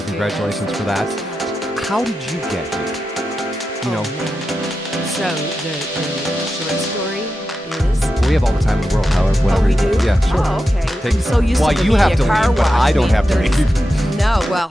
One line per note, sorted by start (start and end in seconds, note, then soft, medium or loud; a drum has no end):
0.00 7.76 G4 medium
0.00 0.70 B4 medium
0.00 0.70 D5 medium
0.00 7.76 E5 medium
0.00 closed hi-hat medium
0.00 riser medium
0.08 closed hi-hat loud
0.22 0.28 C2 loud
0.30 0.63 E3 medium
0.30 0.63 G3 medium
0.30 0.63 B3 medium
0.30 0.63 C4 medium
0.30 0.63 D4 medium
0.30 kick loud
0.30 snare medium
0.30 closed hi-hat medium
0.52 0.62 G1 medium
0.52 cross-stick medium
0.52 closed hi-hat loud
0.66 0.72 E3 medium
0.66 0.72 G3 medium
0.66 0.72 B3 medium
0.66 0.72 C4 medium
0.66 0.72 D4 medium
0.74 0.83 A3 medium
0.74 0.83 C4 medium
0.74 0.83 E4 medium
0.74 0.83 F4 medium
0.74 0.83 G4 medium
0.74 4.01 A4 medium
0.74 4.01 C5 medium
0.74 kick loud
0.74 snare medium
0.74 closed hi-hat medium
0.74 shaker soft
0.88 shaker soft
0.96 1.11 A3 loud
0.96 1.11 C4 medium
0.96 1.11 E4 medium
0.96 1.11 F4 medium
0.96 1.11 G4 loud
0.96 snare medium
0.96 closed hi-hat loud
0.96 shaker medium
1.10 1.37 C2 medium
1.10 closed hi-hat medium
1.10 shaker soft
1.18 kick loud
1.18 snare medium
1.18 closed hi-hat medium
1.18 shaker soft
1.32 shaker soft
1.40 1.51 A1 medium
1.40 1.49 A3 medium
1.40 1.49 C4 medium
1.40 1.49 E4 medium
1.40 1.49 F4 medium
1.40 1.49 G4 loud
1.40 snare medium
1.40 closed hi-hat loud
1.40 shaker medium
1.54 high conga medium
1.54 shaker soft
1.62 1.71 A3 medium
1.62 1.71 C4 medium
1.62 1.71 E4 medium
1.62 1.71 F4 medium
1.62 1.71 G4 loud
1.62 kick loud
1.62 snare medium
1.62 closed hi-hat medium
1.62 shaker soft
1.76 closed hi-hat medium
1.76 shaker soft
1.84 1.95 F1 medium
1.84 snare medium
1.84 closed hi-hat loud
1.84 shaker medium
1.99 2.47 F1 medium
1.99 shaker soft
2.06 kick loud
2.06 snare medium
2.06 closed hi-hat medium
2.06 shaker soft
2.21 shaker soft
2.28 snare medium
2.28 closed hi-hat loud
2.28 shaker medium
2.43 2.47 A3 medium
2.43 2.47 C4 medium
2.43 2.47 E4 medium
2.43 2.47 F4 medium
2.43 2.47 G4 medium
2.43 shaker soft
2.50 2.59 A3 medium
2.50 2.60 C4 medium
2.50 2.60 E4 medium
2.50 2.60 F4 medium
2.50 2.60 G4 medium
2.50 kick loud
2.50 snare medium
2.50 closed hi-hat medium
2.50 shaker soft
2.65 shaker soft
2.72 2.87 A3 loud
2.72 2.87 C4 medium
2.72 2.87 E4 medium
2.72 2.87 F4 medium
2.72 2.87 G4 loud
2.72 snare medium
2.72 closed hi-hat loud
2.72 shaker medium
2.87 3.13 C2 medium
2.87 closed hi-hat medium
2.87 shaker soft
2.94 kick loud
2.94 snare medium
2.94 closed hi-hat medium
2.94 shaker soft
3.09 shaker soft
3.16 3.27 A1 medium
3.16 3.26 A3 medium
3.16 3.26 C4 medium
3.16 3.26 E4 medium
3.16 3.26 F4 medium
3.16 3.26 G4 loud
3.16 snare medium
3.16 closed hi-hat loud
3.16 shaker medium
3.31 high conga medium
3.31 shaker soft
3.38 3.48 A3 medium
3.38 3.48 C4 medium
3.38 3.48 E4 medium
3.38 3.48 F4 medium
3.38 3.48 G4 loud
3.38 kick loud
3.38 snare medium
3.38 closed hi-hat medium
3.38 shaker soft
3.53 closed hi-hat medium
3.53 shaker soft
3.60 snare medium
3.60 closed hi-hat loud
3.60 shaker medium
3.75 shaker soft
3.82 kick loud
3.82 snare medium
3.82 closed hi-hat medium
3.82 shaker soft
3.97 shaker soft
4.04 7.76 B4 medium
4.04 7.76 D5 medium
4.04 snare medium
4.04 closed hi-hat loud
4.04 shaker medium
4.19 4.24 E3 medium
4.19 4.24 G3 medium
4.19 4.24 B3 medium
4.19 4.24 C4 medium
4.19 4.24 D4 medium
4.19 shaker soft
4.26 4.36 E3 medium
4.26 4.36 G3 medium
4.26 4.36 B3 medium
4.26 4.36 C4 medium
4.26 4.36 D4 medium
4.26 kick loud
4.26 snare medium
4.26 closed hi-hat medium
4.26 shaker soft
4.41 snare medium
4.41 shaker soft
4.48 4.63 E3 loud
4.48 4.63 G3 medium
4.48 4.63 B3 medium
4.48 4.63 C4 medium
4.48 4.63 D4 loud
4.48 snare medium
4.48 closed hi-hat loud
4.48 shaker medium
4.63 snare medium
4.63 closed hi-hat medium
4.63 shaker soft
4.71 kick loud
4.71 snare medium
4.71 closed hi-hat medium
4.71 shaker soft
4.85 snare medium
4.85 shaker soft
4.93 5.03 E2 medium
4.93 5.02 E3 medium
4.93 5.02 G3 medium
4.93 5.02 B3 medium
4.93 5.02 C4 medium
4.93 5.02 D4 loud
4.93 snare loud
4.93 closed hi-hat loud
4.93 shaker medium
5.07 snare medium
5.07 high conga medium
5.07 shaker soft
5.15 5.24 E3 medium
5.15 5.24 G3 medium
5.15 5.24 B3 medium
5.15 5.24 C4 medium
5.15 5.24 D4 loud
5.15 kick loud
5.15 snare loud
5.15 closed hi-hat medium
5.15 shaker soft
5.30 snare medium
5.30 closed hi-hat medium
5.30 shaker soft
5.37 5.48 C2 medium
5.37 snare loud
5.37 closed hi-hat loud
5.37 shaker medium
5.52 6.00 C2 medium
5.52 snare medium
5.52 shaker soft
5.59 kick loud
5.59 snare loud
5.59 closed hi-hat medium
5.59 shaker soft
5.74 snare medium
5.74 shaker soft
5.81 snare loud
5.81 closed hi-hat loud
5.81 shaker medium
5.96 6.00 E3 medium
5.96 6.00 G3 medium
5.96 6.00 B3 medium
5.96 6.00 C4 medium
5.96 6.00 D4 medium
5.96 snare medium
5.96 shaker soft
6.03 6.33 C2 loud
6.03 6.12 G3 medium
6.03 6.12 B3 medium
6.03 6.12 C4 medium
6.03 6.12 D4 medium
6.03 kick loud
6.03 snare loud
6.03 closed hi-hat medium
6.03 shaker soft
6.18 snare medium
6.18 shaker soft
6.25 6.40 E3 loud
6.25 6.40 G3 medium
6.25 6.40 B3 medium
6.25 6.40 C4 medium
6.25 6.40 D4 loud
6.25 snare loud
6.25 closed hi-hat loud
6.25 shaker medium
6.40 6.66 G1 loud
6.40 snare medium
6.40 closed hi-hat medium
6.40 shaker soft
6.47 kick loud
6.47 snare loud
6.47 closed hi-hat medium
6.47 shaker soft
6.62 snare loud
6.62 shaker soft
6.69 6.79 E3 medium
6.69 6.79 G3 medium
6.69 6.79 B3 medium
6.69 6.79 C4 medium
6.69 6.79 D4 loud
6.69 snare loud
6.69 closed hi-hat loud
6.69 shaker medium
6.84 snare medium
6.84 high conga medium
6.84 shaker soft
7.50 clap medium
7.72 clap loud
7.79 8.10 F1 loud
7.79 7.89 A3 medium
7.79 7.89 C4 medium
7.79 7.89 E4 medium
7.79 7.89 F4 medium
7.79 14.60 G4 medium
7.79 7.89 G4 medium
7.79 11.07 A4 medium
7.79 11.07 C5 medium
7.79 11.07 E5 medium
7.79 kick loud
7.79 closed hi-hat medium
7.79 shaker soft
7.94 shaker soft
8.02 8.17 A3 loud
8.02 8.17 C4 medium
8.02 8.17 E4 medium
8.02 8.17 F4 medium
8.02 8.17 G4 loud
8.02 closed hi-hat loud
8.02 shaker medium
8.16 8.43 C2 loud
8.16 closed hi-hat medium
8.16 shaker soft
8.24 clap loud
8.24 closed hi-hat medium
8.24 shaker soft
8.38 kick loud
8.38 shaker soft
8.46 8.56 A1 medium
8.46 8.55 A3 medium
8.46 8.55 C4 medium
8.46 8.55 E4 medium
8.46 8.55 F4 medium
8.46 8.55 G4 loud
8.46 closed hi-hat loud
8.46 shaker medium
8.60 kick loud
8.60 high conga medium
8.60 shaker soft
8.68 8.77 A3 medium
8.68 8.77 C4 medium
8.68 8.77 E4 medium
8.68 8.77 F4 medium
8.68 8.77 G4 loud
8.68 closed hi-hat medium
8.68 shaker soft
8.83 cross-stick medium
8.83 closed hi-hat medium
8.83 shaker soft
8.90 9.01 F1 medium
8.90 closed hi-hat loud
8.90 shaker medium
9.05 9.53 F1 medium
9.05 clap medium
9.05 shaker soft
9.12 clap loud
9.12 closed hi-hat medium
9.12 shaker soft
9.27 shaker soft
9.34 closed hi-hat loud
9.34 shaker medium
9.49 9.53 A3 medium
9.49 9.53 C4 medium
9.49 9.53 E4 medium
9.49 9.53 F4 medium
9.49 9.53 G4 medium
9.49 shaker soft
9.56 9.86 F1 loud
9.56 9.65 A3 medium
9.56 9.65 C4 medium
9.56 9.65 E4 medium
9.56 9.65 F4 medium
9.56 9.65 G4 medium
9.56 kick loud
9.56 closed hi-hat medium
9.56 shaker soft
9.71 shaker soft
9.78 9.93 A3 loud
9.78 9.93 C4 medium
9.78 9.93 E4 medium
9.78 9.93 F4 medium
9.78 9.93 G4 loud
9.78 closed hi-hat loud
9.78 shaker medium
9.93 10.19 C2 loud
9.93 cross-stick medium
9.93 closed hi-hat medium
9.93 shaker soft
10.00 clap loud
10.00 closed hi-hat medium
10.00 shaker soft
10.15 kick loud
10.15 shaker soft
10.22 10.33 A1 medium
10.22 10.32 A3 medium
10.22 10.32 C4 medium
10.22 10.32 E4 medium
10.22 10.32 F4 medium
10.22 10.32 G4 loud
10.22 closed hi-hat loud
10.22 shaker medium
10.37 kick medium
10.37 high conga medium
10.37 shaker soft
10.44 10.54 A3 medium
10.44 10.54 C4 medium
10.44 10.54 E4 medium
10.44 10.54 F4 medium
10.44 10.54 G4 loud
10.44 closed hi-hat medium
10.44 shaker soft
10.59 closed hi-hat medium
10.59 shaker soft
10.66 kick loud
10.66 closed hi-hat loud
10.66 shaker medium
10.81 10.86 F1 loud
10.81 shaker soft
10.89 clap loud
10.89 closed hi-hat medium
10.89 shaker soft
11.03 shaker soft
11.10 11.21 C2 medium
11.10 14.60 B4 medium
11.10 14.60 D5 medium
11.10 14.60 E5 loud
11.10 cross-stick medium
11.10 closed hi-hat loud
11.10 shaker medium
11.25 11.30 E3 medium
11.25 11.30 G3 medium
11.25 11.30 B3 medium
11.25 11.30 C4 medium
11.25 11.30 D4 medium
11.25 closed hi-hat medium
11.25 shaker soft
11.33 11.63 C2 loud
11.33 11.42 E3 medium
11.33 11.42 G3 medium
11.33 11.42 B3 medium
11.33 11.42 C4 medium
11.33 11.42 D4 medium
11.33 kick loud
11.33 closed hi-hat medium
11.33 shaker soft
11.47 shaker soft
11.55 11.69 E3 loud
11.55 11.69 G3 medium
11.55 11.69 B3 medium
11.55 11.69 C4 medium
11.55 11.69 D4 loud
11.55 closed hi-hat loud
11.55 shaker medium
11.69 11.96 G1 loud
11.69 closed hi-hat medium
11.69 shaker soft
11.77 clap loud
11.77 closed hi-hat medium
11.77 shaker soft
11.91 kick loud
11.91 shaker soft
11.99 12.09 E2 medium
11.99 12.08 E3 loud
11.99 12.08 G3 medium
11.99 12.08 B3 medium
11.99 12.08 C4 medium
11.99 12.08 D4 loud
11.99 closed hi-hat loud
11.99 shaker medium
12.13 kick loud
12.13 high conga medium
12.13 shaker soft
12.21 12.30 E3 medium
12.21 12.30 G3 medium
12.21 12.30 B3 medium
12.21 12.30 C4 medium
12.21 12.30 D4 loud
12.21 closed hi-hat medium
12.21 shaker soft
12.35 cross-stick medium
12.35 closed hi-hat medium
12.35 shaker soft
12.43 12.53 C2 medium
12.43 closed hi-hat loud
12.43 shaker medium
12.57 13.06 C2 medium
12.57 clap medium
12.57 shaker soft
12.65 clap loud
12.65 closed hi-hat medium
12.65 shaker soft
12.80 shaker soft
12.87 closed hi-hat loud
12.87 shaker medium
13.02 13.06 E3 medium
13.02 13.06 G3 medium
13.02 13.06 B3 medium
13.02 13.06 C4 medium
13.02 13.06 D4 medium
13.02 shaker soft
13.09 13.39 C2 medium
13.09 13.18 E3 medium
13.09 13.18 G3 medium
13.09 13.18 B3 medium
13.09 13.18 C4 medium
13.09 13.18 D4 medium
13.09 kick loud
13.09 closed hi-hat medium
13.09 shaker soft
13.24 shaker soft
13.31 13.46 E3 loud
13.31 13.46 G3 medium
13.31 13.46 B3 medium
13.31 13.46 C4 medium
13.31 13.46 D4 loud
13.31 closed hi-hat loud
13.31 shaker medium
13.46 13.72 G1 loud
13.46 cross-stick medium
13.46 closed hi-hat medium
13.46 shaker soft
13.53 clap loud
13.53 closed hi-hat medium
13.53 shaker soft
13.68 kick loud
13.68 shaker soft
13.75 13.86 E2 medium
13.75 13.85 E3 medium
13.75 13.85 G3 medium
13.75 13.85 B3 medium
13.75 13.85 C4 medium
13.75 13.85 D4 loud
13.75 closed hi-hat loud
13.75 shaker medium
13.90 kick medium
13.90 high conga medium
13.90 shaker soft
13.97 14.07 E3 medium
13.97 14.07 G3 medium
13.97 14.07 B3 medium
13.97 14.07 C4 medium
13.97 14.07 D4 loud
13.97 closed hi-hat medium
13.97 shaker soft
14.12 closed hi-hat medium
14.12 shaker soft
14.19 kick loud
14.19 closed hi-hat loud
14.19 shaker medium
14.34 14.39 C2 loud
14.34 shaker soft
14.42 14.60 E3 medium
14.42 14.60 G3 medium
14.42 14.60 B3 medium
14.42 14.60 C4 medium
14.42 14.60 D4 medium
14.42 clap loud
14.42 closed hi-hat medium
14.42 shaker soft
14.56 shaker soft